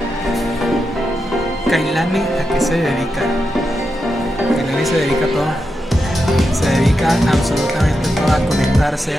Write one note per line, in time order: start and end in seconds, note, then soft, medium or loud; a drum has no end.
0.00 0.53 D4 medium
0.00 0.23 G4 medium
0.00 1.43 A#4 medium
0.00 0.23 D5 medium
0.00 1.43 G5 medium
0.00 0.94 A#5 medium
0.00 downlifter medium
0.24 0.48 A#2 medium
0.24 0.95 A#3 medium
0.24 0.48 A#3 medium
0.24 1.43 A#3 medium
0.24 0.47 F4 medium
0.24 0.95 G4 medium
0.24 0.47 G4 medium
0.24 0.47 A#4 medium
0.24 0.47 D5 medium
0.24 0.94 F5 medium
0.24 0.47 F5 medium
0.53 3.32 F4 medium
0.61 0.74 A#2 medium
0.61 0.74 A#3 medium
0.61 0.74 F4 medium
0.61 0.74 G4 medium
0.61 0.74 A#4 medium
0.61 0.74 D5 medium
0.61 0.74 G5 loud
0.72 snare loud
0.95 1.10 C4 medium
0.95 1.10 F4 medium
0.95 1.10 G4 medium
0.95 1.10 A#4 medium
0.95 2.12 A#4 medium
0.95 1.10 C5 medium
0.95 1.10 E5 medium
0.95 2.83 F5 medium
0.95 2.12 C6 medium
1.08 2.42 C5 medium
1.32 1.45 C4 medium
1.32 1.45 F4 medium
1.32 1.45 G4 medium
1.32 1.45 A#4 medium
1.32 1.45 C5 medium
1.32 1.45 F5 medium
1.32 snare soft
1.49 2.14 A#5 medium
1.66 1.89 C4 medium
1.66 1.89 F4 medium
1.66 1.89 G4 medium
1.66 1.89 A#4 medium
1.66 1.89 C5 medium
1.66 1.89 F5 medium
1.66 snare loud
2.13 2.36 F3 medium
2.13 2.36 F4 medium
2.13 4.71 G4 medium
2.13 2.36 G4 medium
2.13 2.36 A4 medium
2.13 2.36 C5 medium
2.13 2.84 E5 medium
2.13 2.36 E5 medium
2.13 2.84 A5 medium
2.46 2.63 F3 medium
2.46 2.63 F4 medium
2.46 2.63 G4 medium
2.46 2.84 A4 medium
2.46 2.63 A4 medium
2.46 2.63 C5 medium
2.46 2.63 F5 loud
2.46 5.21 G5 medium
2.46 3.32 E6 medium
2.61 snare loud
2.84 2.99 A#3 medium
2.84 4.31 D4 medium
2.84 2.99 F4 medium
2.84 2.99 G4 medium
2.84 2.99 A#4 medium
2.84 4.01 D5 medium
2.84 2.99 D5 medium
2.84 2.99 F5 medium
2.84 4.71 A#5 medium
3.19 3.34 A#3 medium
3.19 3.34 F4 medium
3.19 3.34 G4 medium
3.19 5.21 A#4 medium
3.19 3.34 A#4 medium
3.19 3.34 D5 medium
3.19 3.34 F5 medium
3.55 3.78 A#3 medium
3.55 3.78 F4 medium
3.55 3.78 G4 medium
3.55 3.78 A#4 medium
3.55 3.78 D5 medium
3.55 3.78 F5 loud
3.55 snare loud
3.79 3.95 C5 medium
4.02 4.25 A#2 medium
4.02 5.21 A#3 medium
4.02 4.73 A#3 medium
4.02 4.25 A#3 medium
4.02 4.25 F4 medium
4.02 4.25 G4 medium
4.02 4.25 A#4 medium
4.02 4.25 D5 medium
4.02 5.43 F5 medium
4.02 4.25 F5 medium
4.02 noise sweep medium
4.17 5.44 F4 medium
4.39 4.52 A#2 medium
4.39 4.52 A#3 medium
4.39 4.52 F4 medium
4.39 4.52 G4 medium
4.39 4.52 A#4 medium
4.39 4.46 C5 medium
4.39 4.52 D5 medium
4.39 4.52 G5 loud
4.50 4.58 C5 medium
4.50 snare loud
4.73 4.88 C4 medium
4.73 4.88 F4 medium
4.73 5.40 G4 medium
4.73 4.88 G4 medium
4.73 4.88 A#4 medium
4.73 5.44 A#4 medium
4.73 4.88 C5 medium
4.73 4.88 E5 medium
4.73 5.44 C6 medium
4.87 5.44 A#5 medium
4.97 cabasa soft
5.10 5.23 C4 medium
5.10 5.23 F4 medium
5.10 5.23 G4 medium
5.10 5.23 A#4 medium
5.10 5.23 C5 medium
5.10 5.23 F5 medium
5.10 snare soft
5.91 6.25 F1 loud
5.91 6.14 F3 medium
5.91 6.14 F4 medium
5.91 8.84 G4 medium
5.91 6.14 G4 medium
5.91 8.49 G4 medium
5.91 6.14 A4 medium
5.91 6.14 C5 medium
5.91 6.14 E5 medium
5.91 6.62 E5 medium
5.91 6.62 A5 medium
5.91 kick loud
5.91 closed hi-hat medium
5.91 crash loud
5.91 tambourine medium
5.91 impact medium
5.91 high conga medium
5.91 cabasa soft
6.04 closed hi-hat soft
6.04 cabasa soft
6.15 open hi-hat loud
6.15 tambourine medium
6.15 cabasa medium
6.24 6.60 F1 loud
6.24 6.41 F3 medium
6.24 6.41 F4 medium
6.24 6.41 G4 medium
6.24 6.41 A4 medium
6.24 6.41 C5 medium
6.24 7.10 E5 medium
6.24 6.41 F5 loud
6.24 6.62 A5 medium
6.24 closed hi-hat medium
6.28 tambourine soft
6.28 cabasa soft
6.39 kick loud
6.39 snare loud
6.39 closed hi-hat medium
6.39 tambourine medium
6.39 cabasa soft
6.51 high conga medium
6.51 cabasa soft
6.62 6.96 A#1 loud
6.62 6.77 A#3 medium
6.62 6.77 F4 medium
6.62 6.77 G4 medium
6.62 6.77 A#4 medium
6.62 6.77 D5 medium
6.62 7.79 D5 medium
6.62 6.77 F5 medium
6.62 8.50 A#5 medium
6.62 open hi-hat loud
6.62 tambourine medium
6.62 cabasa medium
6.75 closed hi-hat medium
6.75 tambourine soft
6.75 cabasa soft
6.86 8.09 D5 medium
6.86 kick loud
6.86 closed hi-hat medium
6.86 tambourine medium
6.86 cabasa soft
6.97 7.31 A#1 loud
6.97 7.12 A#3 medium
6.97 7.12 F4 medium
6.97 7.12 G4 medium
6.97 7.12 A#4 medium
6.97 7.12 D5 medium
6.97 7.12 F5 loud
6.97 8.84 A#5 medium
6.97 finger snap medium
6.97 closed hi-hat soft
6.97 tambourine soft
6.97 cabasa soft
7.10 open hi-hat loud
7.10 tambourine medium
7.10 cabasa medium
7.22 closed hi-hat medium
7.22 tambourine soft
7.22 high conga loud
7.22 cabasa soft
7.33 7.56 A#3 medium
7.33 7.56 F4 medium
7.33 7.56 G4 medium
7.33 7.56 A#4 medium
7.33 7.56 D5 medium
7.33 7.56 F5 loud
7.33 kick loud
7.33 snare loud
7.33 closed hi-hat medium
7.33 tambourine soft
7.33 cabasa soft
7.46 closed hi-hat soft
7.46 cabasa soft
7.57 7.73 C5 medium
7.57 open hi-hat loud
7.57 tambourine loud
7.57 cabasa medium
7.70 finger snap medium
7.70 closed hi-hat medium
7.70 tambourine soft
7.70 cabasa soft
7.80 8.14 A#1 loud
7.80 8.03 A#3 medium
7.80 8.03 F4 medium
7.80 8.03 G4 medium
7.80 8.03 A#4 medium
7.80 8.03 D5 medium
7.80 8.50 F5 medium
7.80 8.03 F5 medium
7.80 kick loud
7.80 closed hi-hat medium
7.80 tambourine medium
7.80 high conga loud
7.80 cabasa soft
7.93 closed hi-hat soft
7.93 cabasa soft
8.01 8.84 F5 medium
8.01 open hi-hat loud
8.01 tambourine loud
8.01 cabasa medium
8.17 8.49 A#1 loud
8.17 8.30 A#3 loud
8.17 8.30 F4 medium
8.17 8.30 G4 medium
8.17 8.30 A#4 medium
8.17 8.24 C5 medium
8.17 8.30 D5 medium
8.17 8.30 G5 loud
8.17 finger snap medium
8.17 closed hi-hat medium
8.17 tambourine soft
8.17 cabasa soft
8.28 8.36 C5 medium
8.28 kick loud
8.28 snare loud
8.28 closed hi-hat medium
8.28 tambourine medium
8.28 cabasa soft
8.40 high conga medium
8.40 cabasa soft
8.51 8.84 C2 loud
8.51 8.66 C4 medium
8.51 8.66 F4 medium
8.51 8.84 F4 medium
8.51 8.66 G4 medium
8.51 8.59 A4 medium
8.51 8.66 A#4 medium
8.51 8.84 A#4 medium
8.51 8.66 C5 medium
8.51 8.66 E5 medium
8.51 8.84 F5 medium
8.51 8.84 C6 medium
8.51 open hi-hat loud
8.51 tambourine loud
8.51 cabasa medium
8.63 8.71 A4 medium
8.63 8.84 C5 medium
8.63 finger snap medium
8.63 closed hi-hat medium
8.63 tambourine soft
8.63 cabasa soft
8.75 kick loud
8.75 closed hi-hat medium
8.75 tambourine medium
8.75 cabasa soft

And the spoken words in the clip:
Kailani, ¿a qué se dedica? Kailani se dedica a todo se dedica absolutamente todo a conectarse,